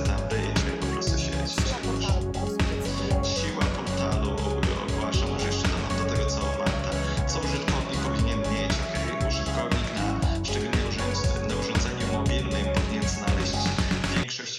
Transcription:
Already playing: E3 G#3 C#4 C#5
0.05 G#1, kick, closed hi-hat
0.18 closed hi-hat
0.31 G#1 E3 G#3 C#4 G#4 A4, open hi-hat
0.43 closed hi-hat
0.56 C#2 G#4, kick, snare, closed hi-hat
0.69 closed hi-hat
0.82 C#2 E3 G#3 C#4 F#4 C#5, open hi-hat
0.94 closed hi-hat
1.07 C#2 E4, kick, closed hi-hat
1.20 closed hi-hat
1.32 C#2 E3 G#3 C#4 G#4, open hi-hat
1.45 closed hi-hat
1.58 G#1, kick, snare, closed hi-hat
1.71 snare, closed hi-hat
1.83 G#1 E3 G#3 C#4 F#4, open hi-hat
1.96 closed hi-hat
2.09 F#1 F#3 G#3, kick, closed hi-hat
2.21 closed hi-hat
2.34 F#1 F#3 G#3 C#4 G#4, open hi-hat
2.47 closed hi-hat
2.60 F#1, kick, snare, closed hi-hat
2.72 closed hi-hat
2.85 F#1 F#3 G#3 C#4 B4 C#5, open hi-hat
2.98 closed hi-hat
3.10 F#1 C#5, kick, closed hi-hat
3.23 closed hi-hat
3.36 F#1 F#3 G#3 C#4 G#4 B4, open hi-hat
3.49 closed hi-hat
3.61 F#1, kick, snare, closed hi-hat
3.74 closed hi-hat
3.87 F#1 F#3 G#3 C#4 F#4 C#5, open hi-hat
3.99 closed hi-hat
4.12 C#2, kick, closed hi-hat
4.25 closed hi-hat
4.38 C#2 F#3 G#3 C#4 G#4, open hi-hat
4.50 closed hi-hat
4.63 F#1 B4, kick, snare, closed hi-hat
4.76 closed hi-hat
4.88 F#1 F#3 G#3 C#4 C#5, kick, open hi-hat
5.01 closed hi-hat
5.14 F#1 G#4, kick, closed hi-hat
5.26 closed hi-hat
5.39 F#1 F#3 G#3 C#4 G#4, open hi-hat
5.52 closed hi-hat
5.65 F#1, kick, snare, closed hi-hat
5.77 snare, closed hi-hat
5.90 F#1 F#3 G#3 C#4 F#4 C#5, open hi-hat
6.03 closed hi-hat
6.15 C#2 E3, kick, closed hi-hat
6.28 closed hi-hat
6.41 C#2 E3 G#3 C#4 G#4 C#5, open hi-hat
6.54 closed hi-hat
6.66 C#2, kick, snare, closed hi-hat
6.79 closed hi-hat
6.92 C#2 E3 G#3 C#4 B4 C#5, open hi-hat
7.04 closed hi-hat
7.17 C#2, kick, closed hi-hat
7.30 closed hi-hat
7.42 C#2 E3 G#3 C#4 G#4, open hi-hat
7.55 closed hi-hat
7.68 C#2 C#5, kick, snare, closed hi-hat
7.81 closed hi-hat
7.93 C#2 E3 G#3 C#4 F#4, open hi-hat
8.06 closed hi-hat
8.19 G#1 F#3 C#5, kick, closed hi-hat
8.32 closed hi-hat
8.44 G#1 E3 G#3 C#4 G#4, open hi-hat
8.57 closed hi-hat
8.70 C#2 E5, kick, snare, closed hi-hat
8.83 closed hi-hat
8.95 C#2 E3 G#3 C#4 C#5 E5, open hi-hat
9.08 closed hi-hat
9.21 C#2, kick, closed hi-hat
9.33 closed hi-hat
9.46 C#2 E3 G#3 C#4 G#4, open hi-hat
9.59 closed hi-hat
9.71 G#1, kick, snare, closed hi-hat
9.84 snare, closed hi-hat
9.97 G#1 E3 G#3 C#4 E4 F#4, open hi-hat
10.10 closed hi-hat
10.22 F#1 G#3 C#4, kick, closed hi-hat
10.35 closed hi-hat
10.48 F#1 F#3 G#3 C#4 G#4, open hi-hat
10.61 closed hi-hat
10.73 F#1, kick, snare, closed hi-hat
10.86 closed hi-hat
10.98 F#1 F#3 G#3 C#4 B4 C#5, open hi-hat
11.11 closed hi-hat
11.24 F#1 C#5, kick, closed hi-hat
11.37 closed hi-hat
11.49 F#1 F#3 G#3 C#4 G#4 B4, open hi-hat
11.62 closed hi-hat
11.75 F#1, kick, snare, closed hi-hat
11.88 closed hi-hat
12.00 F#1 F#3 G#3 C#4 F#4 C#5, open hi-hat
12.13 closed hi-hat
12.26 C#2, kick, closed hi-hat
12.39 closed hi-hat
12.51 C#2 F#3 G#3 C#4 G#4, open hi-hat
12.64 closed hi-hat
12.77 F#1, kick, snare, closed hi-hat
12.89 closed hi-hat
13.02 F#1 F#3 G#3 C#4 C#5, kick, open hi-hat
13.15 closed hi-hat
13.27 F#1, kick, snare, closed hi-hat
13.40 snare, closed hi-hat
13.53 F#1 F#3 G#3 C#4 G#4, open hi-hat
13.66 snare, closed hi-hat
13.78 F#1, kick, snare, closed hi-hat
13.91 snare, closed hi-hat
14.04 F#1 F#3 G#3 C#4 G#4, snare, open hi-hat
14.16 snare

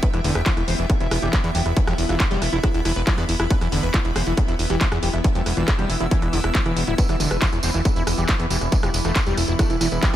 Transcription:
Already playing: B3 E4 E5 G5
0.03 B4, kick, closed hi-hat
0.14 E1 E3 E4, cross-stick, closed hi-hat
0.24 E1 D3 E4, open hi-hat
0.35 E1 B4, cross-stick
0.46 F3 E4, kick, clap, closed hi-hat
0.57 E1 E4, cross-stick, closed hi-hat
0.64 E1 E3 C5 B5, open hi-hat
0.79 E1 E3 E4, closed hi-hat
0.90 kick, cross-stick, closed hi-hat
1.00 E1 E4, closed hi-hat
1.11 E1 E4, cross-stick, open hi-hat
1.22 E1 E3 G4, closed hi-hat
1.33 F3 E4, kick, cross-stick, clap, closed hi-hat
1.44 E2 E4, closed hi-hat
1.55 E1 E3 G4, open hi-hat
1.66 E1 E4, cross-stick, closed hi-hat
1.77 E3 E4, kick, closed hi-hat
1.87 E1 F3 G4, cross-stick, closed hi-hat
1.98 E1 E4, open hi-hat
2.09 E1 E3 F4, cross-stick, closed hi-hat
2.20 E4, kick, clap, closed hi-hat
2.31 E1 G3 G4, closed hi-hat
2.42 E1 E4, cross-stick, open hi-hat
2.53 E1 E4, closed hi-hat
2.63 E3 E4, kick, cross-stick, closed hi-hat
2.74 E1 E4, closed hi-hat
2.85 E1 E3 E4, cross-stick, open hi-hat
2.96 E1 B4, closed hi-hat
3.07 F3 E4, kick, clap, closed hi-hat
3.18 E2 B3 D5, cross-stick, closed hi-hat
3.29 E1 E4, open hi-hat
3.40 E1 E4, cross-stick, closed hi-hat
3.50 B4, kick, closed hi-hat
3.61 E1 E3 E4, cross-stick, closed hi-hat
3.72 E1 D3 E4, open hi-hat
3.83 E1 B4, closed hi-hat
3.94 F3 E4, kick, cross-stick, clap, closed hi-hat
4.05 E1 E4, closed hi-hat
4.12 E1 E3 C5 E6, cross-stick, open hi-hat
4.27 E1 E3 E4, closed hi-hat
4.37 kick, cross-stick, closed hi-hat
4.48 E1 E4, closed hi-hat
4.59 E1 E4, open hi-hat
4.70 E1 E3 G4, cross-stick, closed hi-hat
4.81 E4, kick, clap, closed hi-hat
4.92 E2 E4, cross-stick, closed hi-hat
5.03 E1 E3 G4, open hi-hat
5.13 E1 E4, cross-stick, closed hi-hat
5.24 E3 E4, kick, closed hi-hat
5.35 E1 F3 G4, closed hi-hat
5.46 E1 E4, cross-stick, open hi-hat
5.57 E1 E3 F4, closed hi-hat
5.68 E4, kick, cross-stick, clap, closed hi-hat
5.79 E1 G3 G4, closed hi-hat
5.90 E1 E4, open hi-hat
6.00 E1 E4, closed hi-hat
6.11 E3 E4, kick, closed hi-hat
6.22 E1 E4, cross-stick, closed hi-hat
6.33 E1 D3 E4, open hi-hat
6.44 E1 E4, cross-stick, closed hi-hat
6.55 F3 E4, kick, clap, closed hi-hat
6.66 E1 E3 E4, cross-stick, closed hi-hat
6.77 E1 E3 E4, open hi-hat
6.87 D1 E4, closed hi-hat
6.98 E3 B4, kick, closed hi-hat, tambourine
7.09 E1 E3 E4, cross-stick, closed hi-hat, tambourine
7.20 E1 D3 E4, open hi-hat, tambourine
7.31 E1 B4, cross-stick, closed hi-hat, tambourine
7.42 F3 E4, kick, clap, closed hi-hat, tambourine
7.52 E1 E4, cross-stick, closed hi-hat, tambourine
7.60 E1 E3 C5 B5, open hi-hat, tambourine
7.74 E1 E3 E4, closed hi-hat, tambourine
7.85 kick, cross-stick, closed hi-hat, tambourine
7.96 E1 E4, closed hi-hat, tambourine
8.07 E1 E4, cross-stick, open hi-hat, tambourine
8.18 E1 E3 G4, closed hi-hat, tambourine
8.28 F3 B3 E4, kick, cross-stick, clap, closed hi-hat, tambourine
8.39 E2 B3 E4, closed hi-hat, tambourine
8.50 E1 E3 G4, open hi-hat, tambourine
8.61 E1 E4, cross-stick, closed hi-hat, tambourine
8.72 E3 E4, kick, closed hi-hat, tambourine
8.83 E1 F3 G4, cross-stick, closed hi-hat, tambourine
8.94 E1 E4, open hi-hat, tambourine
9.04 E1 E3 A3 F4, cross-stick, closed hi-hat, tambourine
9.16 E4, kick, clap, closed hi-hat, tambourine
9.27 E1 G3 G4, closed hi-hat, tambourine
9.33 D5
9.37 E1 E4, cross-stick, open hi-hat, tambourine
9.48 E1 E4, closed hi-hat, tambourine
9.59 E3 A3 E4, kick, cross-stick, closed hi-hat, tambourine
9.70 E1 E4, closed hi-hat, tambourine
9.81 E1 E3 E4, cross-stick, open hi-hat, tambourine
9.91 E1 B4, closed hi-hat, tambourine
10.03 F3 G3 E4, kick, clap, closed hi-hat, tambourine

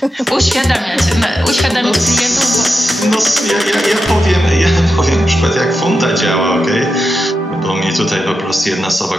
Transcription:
0.27 E3 B3 D4 G4, kick, clap, closed hi-hat
0.40 E2 B3
0.51 B3, cross-stick, open hi-hat
0.64 E2 F#4, closed hi-hat
0.75 B3, kick, closed hi-hat
0.88 B3
0.99 E2 B3, clap, open hi-hat
1.11 E2 A4, cross-stick, closed hi-hat
1.23 B3, kick, clap, closed hi-hat
1.35 E2 B4
1.47 B3, open hi-hat
1.59 E2 G4, clap, closed hi-hat
1.70 B3, kick, closed hi-hat
1.83 B3
1.94 E2 F#4, clap, open hi-hat
2.06 E2 B3, closed hi-hat
2.18 F#4 B4, kick, clap, closed hi-hat
2.30 B1 B3
2.42 B3, clap, open hi-hat
2.54 B1 A4, closed hi-hat
2.66 B3, kick, clap, closed hi-hat
2.78 B3
2.89 B1 B3, clap, open hi-hat
3.02 B1 C5, closed hi-hat
3.13 D4, kick, clap, closed hi-hat
3.26 D2 D5, clap
3.37 D4, clap, open hi-hat
3.49 D2 B4, clap, closed hi-hat
3.61 D4, kick, clap, closed hi-hat
3.67 clap
3.73 D4, clap
3.79 clap
3.85 D2 A4, clap, open hi-hat
3.91 clap
3.97 D2 D4, clap, closed hi-hat
4.03 clap
4.08 E2 E3 B3 D4 G4, snare, clap

